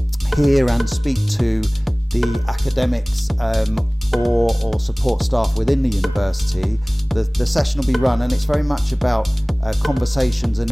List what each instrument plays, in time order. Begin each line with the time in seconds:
0.20 sub bass G#1, open hi-hat
0.32 cross-stick, closed hi-hat
0.44 kick, closed hi-hat
0.56 closed hi-hat
0.68 sub bass G#1, open hi-hat
0.80 cross-stick, closed hi-hat
0.92 kick, closed hi-hat
1.04 closed hi-hat
1.16 sub bass G#2, open hi-hat
1.28 closed hi-hat
1.39 kick, closed hi-hat
1.63 sub bass G#1, open hi-hat
1.75 closed hi-hat
1.87 kick, closed hi-hat
2.11 sub bass G#1, open hi-hat
2.23 cross-stick, closed hi-hat
2.35 kick, closed hi-hat
2.58 sub bass G#1, open hi-hat
2.71 closed hi-hat
2.82 kick, closed hi-hat
3.06 sub bass G#1, open hi-hat
3.18 closed hi-hat
3.30 kick, closed hi-hat
3.54 sub bass G#1, open hi-hat
3.66 closed hi-hat
3.78 kick, closed hi-hat
4.01 sub bass G#1, open hi-hat
4.13 cross-stick, closed hi-hat
4.25 kick, closed hi-hat
4.49 sub bass G#1, open hi-hat
4.61 closed hi-hat
4.73 kick, closed hi-hat
4.97 sub bass G#1, open hi-hat
5.09 closed hi-hat
5.20 kick, closed hi-hat
5.44 sub bass G#1, open hi-hat
5.56 closed hi-hat
5.68 kick, closed hi-hat
5.92 sub bass G#1, open hi-hat
6.04 cross-stick, closed hi-hat
6.16 kick, closed hi-hat
6.39 sub bass G#1, open hi-hat
6.52 closed hi-hat
6.63 kick, closed hi-hat
6.87 sub bass G#1, open hi-hat
6.99 closed hi-hat
7.11 kick, closed hi-hat
7.35 sub bass G#1, open hi-hat
7.47 closed hi-hat
7.58 kick, closed hi-hat
7.82 sub bass G#1, open hi-hat
7.94 cross-stick, closed hi-hat
8.06 kick, closed hi-hat
8.30 sub bass G#1, open hi-hat
8.42 closed hi-hat
8.54 kick, closed hi-hat
8.77 sub bass G#1, open hi-hat
8.90 closed hi-hat
9.01 kick, closed hi-hat
9.25 sub bass G#1, open hi-hat
9.37 closed hi-hat
9.49 kick, closed hi-hat
9.73 sub bass G#1, open hi-hat
9.85 cross-stick, closed hi-hat
9.97 kick, closed hi-hat
10.20 sub bass G#1, open hi-hat
10.32 closed hi-hat
10.44 kick, closed hi-hat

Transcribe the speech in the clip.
hear and speak to the academics um, or or support staff within the university. The the session will be run, and it's very much about uh, conversations and